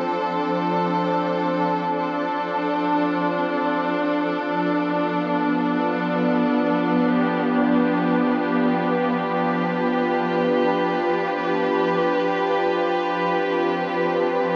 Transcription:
0.00 12.11 F3 medium
0.00 14.55 F3 medium
0.00 4.29 C4 medium
0.00 14.55 D4 medium
0.00 14.55 F4 medium
0.00 7.12 A4 medium
0.00 4.28 C5 medium
4.67 12.09 B3 medium
7.14 14.55 G4 medium
7.81 14.55 B4 medium
13.37 14.55 C4 medium

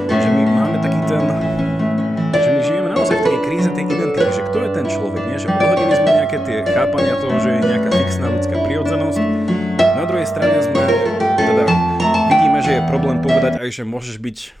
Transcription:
0.09 2.28 A2 medium
0.09 0.45 C#4 medium
0.09 1.92 A4 medium
0.26 0.64 A3 soft
0.46 0.82 C#4 soft
0.65 1.40 E3 soft
0.83 1.19 C#4 soft
1.02 1.78 A3 soft
1.20 1.57 C#4 soft
1.41 2.16 E3 soft
1.59 1.97 C#4 soft
1.79 2.32 A3 soft
1.98 2.32 C#4 soft
2.17 2.33 E3 soft
2.33 4.21 D3 medium
2.33 2.95 D5 medium
2.64 3.25 D4 soft
2.96 3.89 E4 soft
2.96 3.10 C#5 medium
3.11 3.25 A4 medium
3.25 3.89 D4 medium
3.25 3.88 B4 medium
3.59 4.23 F#3 soft
3.90 4.23 D4 soft
3.90 4.15 A4 medium
4.17 5.56 B4 medium
4.17 4.24 C#5 medium
4.22 6.03 G2 medium
4.54 5.15 D4 soft
4.85 5.60 E4 soft
5.16 6.08 D4 medium
5.48 6.09 G3 soft
5.60 5.76 D5 medium
5.76 6.08 D3 soft
5.76 5.90 C#5 medium
5.91 6.07 D5 medium
6.07 7.89 G2 medium
6.07 6.66 E5 loud
6.37 6.98 C#4 soft
6.66 7.61 D4 soft
6.66 6.97 D5 loud
6.98 7.93 C#4 medium
6.98 7.59 C#5 medium
7.29 7.92 A3 soft
7.62 7.93 G3 soft
7.62 7.92 B4 medium
7.91 9.74 F#2 medium
7.91 9.43 C#5 loud
8.25 8.84 D4 medium
8.54 9.48 E4 soft
8.85 9.79 D4 medium
9.16 9.79 A3 soft
9.48 9.79 F#3 medium
9.79 10.71 G2 medium
9.79 10.39 E5 loud
10.12 10.42 A#3 medium
10.42 10.71 A#3 medium
10.42 10.71 D4 medium
10.42 10.73 D5 medium
10.75 11.67 G2 medium
10.75 10.90 C#5 loud
10.88 11.05 A#4 loud
11.05 11.37 A3 medium
11.05 11.20 A4 medium
11.20 11.37 G4 medium
11.38 11.66 A3 medium
11.38 11.66 C#4 medium
11.38 11.67 A4 loud
11.67 12.61 F2 medium
11.67 11.99 A5 loud
12.00 12.30 A3 medium
12.00 12.14 A#5 loud
12.14 12.31 A5 medium
12.31 12.61 A3 medium
12.31 12.62 D4 medium
12.31 12.63 G5 loud
12.64 13.57 E2 medium
12.64 13.27 F#5 loud
12.96 13.27 G3 medium
13.28 13.57 G3 medium
13.28 13.57 C#4 medium
13.28 13.57 E5 loud

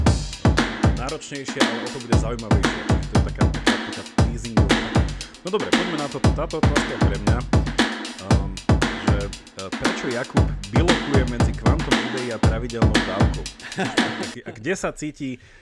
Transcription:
0.06 kick loud
0.06 closed hi-hat medium
0.06 crash medium
0.33 closed hi-hat medium
0.45 kick loud
0.45 closed hi-hat medium
0.58 snare loud
0.58 clap medium
0.58 closed hi-hat medium
0.83 kick loud
0.83 closed hi-hat medium
0.97 closed hi-hat medium
1.09 closed hi-hat medium
1.23 closed hi-hat soft
1.35 closed hi-hat medium
1.48 snare soft
1.48 closed hi-hat medium
1.60 snare loud
1.60 clap medium
1.60 closed hi-hat medium
1.86 open hi-hat medium
2.00 closed hi-hat medium
2.12 kick loud
2.12 closed hi-hat medium
2.39 closed hi-hat medium
2.51 kick loud
2.51 closed hi-hat medium
2.64 snare loud
2.64 clap medium
2.64 closed hi-hat medium
2.89 kick medium
2.89 closed hi-hat medium
3.03 closed hi-hat medium
3.15 kick medium
3.15 closed hi-hat medium
3.29 closed hi-hat soft
3.41 kick medium
3.41 closed hi-hat medium
3.54 snare soft
3.54 closed hi-hat medium
3.66 snare loud
3.66 clap medium
3.66 closed hi-hat medium
3.93 open hi-hat medium
4.06 closed hi-hat medium
4.18 kick loud
4.18 closed hi-hat medium
4.45 closed hi-hat medium
4.57 kick loud
4.57 closed hi-hat medium
4.70 snare loud
4.70 clap medium
4.70 closed hi-hat medium
4.95 kick medium
4.95 closed hi-hat medium
5.09 closed hi-hat medium
5.21 closed hi-hat medium
5.34 closed hi-hat soft
5.47 closed hi-hat medium
5.60 snare soft
5.60 closed hi-hat soft
5.72 snare loud
5.72 clap medium
5.72 closed hi-hat medium
5.98 open hi-hat medium
6.12 closed hi-hat medium
6.24 kick loud
6.24 closed hi-hat loud
6.51 closed hi-hat medium
6.63 kick medium
6.63 snare soft
6.63 closed hi-hat medium
6.76 snare loud
6.76 clap medium
6.76 closed hi-hat medium
6.89 closed hi-hat soft
7.01 kick loud
7.01 closed hi-hat medium
7.15 closed hi-hat medium
7.27 kick medium
7.27 closed hi-hat medium
7.41 closed hi-hat soft
7.53 kick medium
7.53 closed hi-hat medium
7.66 snare soft
7.66 closed hi-hat soft
7.78 snare loud
7.78 clap medium
7.78 closed hi-hat medium
7.92 closed hi-hat soft
8.05 open hi-hat medium
8.19 closed hi-hat medium
8.31 kick loud
8.31 closed hi-hat loud
8.57 closed hi-hat medium
8.69 kick loud
8.69 closed hi-hat medium
8.82 snare loud
8.82 clap medium
8.82 closed hi-hat medium
9.07 kick loud
9.07 closed hi-hat medium
9.21 closed hi-hat medium
9.33 closed hi-hat medium
9.47 closed hi-hat soft
9.59 closed hi-hat medium
9.72 snare soft
9.72 closed hi-hat soft
9.85 snare loud
9.85 clap medium
9.85 closed hi-hat medium
10.11 open hi-hat medium
10.24 closed hi-hat medium
10.37 kick loud
10.37 closed hi-hat medium
10.64 closed hi-hat medium
10.76 kick loud
10.76 closed hi-hat medium
10.89 snare medium
10.89 clap medium
10.89 closed hi-hat medium
11.14 kick medium
11.14 closed hi-hat medium
11.28 closed hi-hat medium
11.40 kick medium
11.40 closed hi-hat medium
11.54 closed hi-hat soft
11.66 kick loud
11.66 closed hi-hat medium
11.79 snare soft
11.79 closed hi-hat medium
11.91 snare loud
11.91 clap medium
11.91 closed hi-hat medium
12.17 open hi-hat medium
12.31 closed hi-hat medium
12.43 kick loud
12.43 closed hi-hat loud
12.70 closed hi-hat medium
12.82 kick medium
12.82 closed hi-hat medium
12.95 snare loud
12.95 clap medium
12.95 closed hi-hat medium
13.20 kick loud
13.20 closed hi-hat medium
13.34 closed hi-hat medium
13.46 closed hi-hat loud
13.60 closed hi-hat soft
13.72 closed hi-hat medium
13.85 snare soft
13.85 closed hi-hat soft
13.97 snare loud
13.97 clap medium
13.97 closed hi-hat medium
14.23 open hi-hat medium

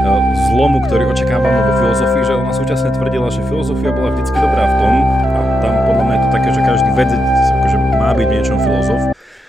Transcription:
0.00 3.12 C2 medium
0.00 0.92 G5 medium
0.91 2.87 C5 medium
1.45 3.64 E4 soft
3.13 9.13 C2 medium
3.85 9.13 D4 soft
4.35 5.19 G5 medium
5.19 5.25 G5 medium
5.24 6.01 E5 medium
6.00 6.94 G5 medium
6.95 7.94 G5 medium
7.92 8.16 E5 medium
8.15 8.57 C5 medium
8.57 8.67 E5 soft
8.66 9.13 D5 medium

